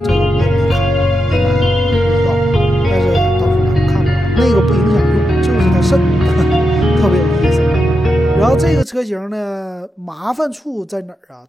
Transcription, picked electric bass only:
0.09 0.36 F#1 medium
0.40 0.67 F#1 medium
0.70 0.97 F#1 medium
1.00 1.27 F#1 medium
1.31 1.58 F#1 medium
1.61 1.89 F#1 medium
1.92 2.46 F#1 loud
2.53 2.80 F#1 medium
2.84 3.11 F#1 medium
3.15 3.42 F#1 medium
3.45 3.72 F#1 medium
3.76 4.03 F#1 medium
4.06 4.33 F#1 medium
4.37 4.91 D#2 medium
4.98 5.25 D#2 medium
5.29 5.56 D#2 medium
5.59 5.86 D#2 medium
5.90 6.17 D#2 medium
6.20 6.48 D#2 medium
6.51 6.78 D#2 medium
6.82 7.36 D#2 medium
7.43 7.70 D#2 medium
7.74 8.01 D#2 medium
8.04 8.31 D#2 medium
8.35 8.62 D#2 medium
8.66 8.83 D#2 medium

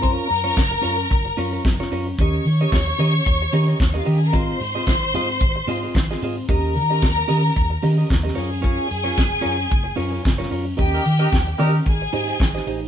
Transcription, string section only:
0.00 1.87 A#4 loud
0.00 1.88 A#5 loud
2.18 3.90 C#5 loud
2.18 3.90 C#6 loud
3.97 4.07 F4 soft
3.97 4.07 F5 medium
4.06 4.15 G4 medium
4.06 4.15 G5 medium
4.16 4.25 G#4 medium
4.16 4.25 G#5 medium
4.25 4.34 A#4 medium
4.25 4.34 A#5 medium
4.35 6.19 C5 loud
4.35 6.19 C6 loud
6.48 8.07 A#4 medium
6.48 8.07 A#5 loud
8.36 10.48 G#4 medium
8.36 10.48 G#5 loud
10.78 11.57 G4 medium
10.78 11.57 G5 loud
11.85 12.65 G#4 medium
11.85 12.65 G#5 loud

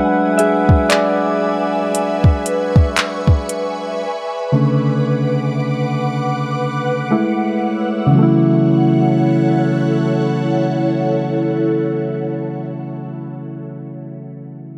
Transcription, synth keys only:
0.00 0.59 F#3 medium
0.00 0.59 G#3 medium
0.00 0.60 D4 medium
0.00 0.40 G#4 medium
0.00 0.36 B4 medium
0.00 0.38 E5 loud
0.00 0.40 F#5 loud
0.38 0.87 G#4 medium
0.38 0.92 E5 medium
0.89 7.08 G#4 medium
0.89 7.07 D5 medium
4.52 6.04 C#3 medium
4.52 6.04 D3 medium
4.52 6.04 A3 medium
7.11 8.10 G#3 medium
7.11 8.11 A3 medium
7.11 8.11 E4 medium
8.07 12.49 C#3 medium
8.11 12.53 E3 medium
8.15 12.57 F#3 medium
8.15 12.61 A3 medium
8.23 12.65 E4 medium

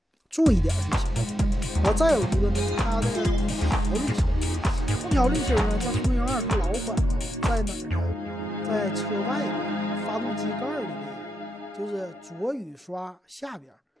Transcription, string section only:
0.46 6.04 D#4 medium
0.97 4.93 G#4 medium
2.03 4.18 F5 medium
5.03 6.04 C#5 medium
5.03 6.04 F#5 medium
7.90 12.38 D#4 medium
7.98 12.38 G#4 medium
8.05 12.38 F5 medium

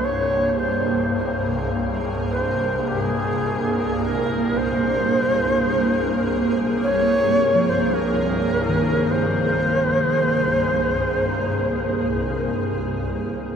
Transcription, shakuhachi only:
0.05 0.60 C#5 loud
0.59 1.16 C5 medium
1.17 1.70 C5 medium
2.31 2.89 C5 loud
2.88 3.01 G4 medium
3.01 4.03 G#4 medium
4.01 4.59 A#4 loud
4.57 6.56 C5 loud
6.83 7.71 C#5 loud
7.69 7.95 C5 loud
7.94 9.12 A#4 loud
9.11 12.49 C5 loud

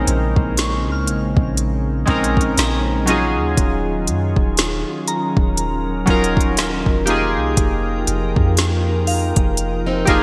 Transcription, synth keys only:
0.00 0.82 G#3 medium
0.00 0.83 C4 medium
0.00 0.83 C#4 medium
0.00 0.84 D#4 medium
0.00 3.10 E4 medium
0.00 0.85 A#4 medium
0.00 3.09 C5 medium
2.06 2.69 G#3 medium
2.06 2.70 C4 medium
2.06 2.71 C#4 medium
2.06 2.71 D#4 medium
2.10 2.72 A#4 loud
3.06 4.68 F#3 medium
3.06 4.69 C#4 medium
3.06 4.69 D#4 medium
3.06 4.70 F4 medium
3.10 4.70 G#4 loud
6.06 6.70 F#3 medium
6.06 6.70 C#4 medium
6.06 6.71 D#4 medium
6.06 6.71 F4 medium
6.10 6.72 A#4 loud
7.06 8.69 A#3 medium
7.06 8.69 D#4 medium
7.06 8.70 F4 medium
7.06 8.68 G4 medium
7.10 8.71 G#4 loud
10.05 10.23 A#3 medium
10.05 10.23 D#4 medium
10.05 10.23 F4 medium
10.05 10.23 G4 medium
10.10 10.23 G#4 loud

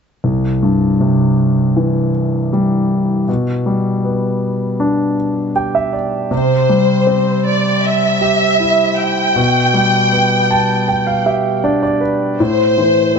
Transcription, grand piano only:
0.24 3.24 C2 soft
0.63 2.10 G2 soft
1.01 2.49 C3 soft
1.76 3.24 E3 soft
2.53 3.26 G3 soft
3.28 6.28 B2 soft
3.66 5.14 G3 soft
4.04 5.52 B3 soft
4.80 6.28 D4 soft
5.56 6.30 G4 soft
5.56 5.74 G5 medium
5.75 5.93 E5 medium
5.93 6.29 D5 soft
6.31 9.31 C3 soft
6.69 8.18 G3 soft
7.07 8.55 C4 soft
8.21 9.32 G4 soft
8.60 9.34 E4 soft
9.36 12.36 B2 soft
9.74 11.22 G3 soft
10.12 11.60 B3 soft
10.51 10.86 A5 medium
10.88 11.06 G5 medium
11.07 11.25 F5 soft
11.26 12.36 G4 soft
11.26 11.61 E5 soft
11.64 12.37 D4 soft
11.64 11.81 D5 medium
11.83 12.00 D5 medium
12.01 12.36 B4 soft
12.40 13.19 A2 medium
12.78 13.19 E3 soft
13.16 13.19 C4 soft

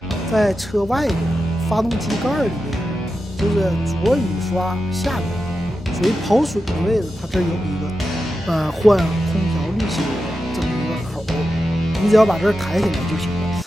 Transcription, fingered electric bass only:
0.11 0.41 B0 medium
0.45 0.90 B0 medium
0.93 1.09 B0 medium
1.10 1.70 E1 loud
1.75 1.91 B0 medium
1.91 2.69 B0 medium
2.73 3.05 B1 loud
3.09 3.38 B0 medium
3.40 4.02 E1 loud
4.06 5.00 F#1 medium
5.05 5.65 F1 medium
5.70 5.85 B0 medium
5.86 6.02 B0 medium
6.04 6.64 B0 medium
6.68 6.84 F1 medium
6.86 7.31 B0 medium
7.34 7.96 F#1 loud
8.00 8.30 B0 medium
8.34 8.79 B0 medium
8.84 8.98 B0 medium
8.99 9.60 E1 medium
9.66 9.80 B0 medium
9.81 10.58 B0 loud
10.63 10.94 B1 medium
10.98 11.28 B0 medium
11.29 11.91 E1 loud
11.95 12.90 F#1 medium
12.94 13.55 F1 medium

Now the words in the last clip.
在车外边发动机盖的位置，就是左雨刷下边，属于跑水的位置。它这儿有一个，呃，换空调滤芯儿的这么一个口儿，你只要把这儿抬起来就行了。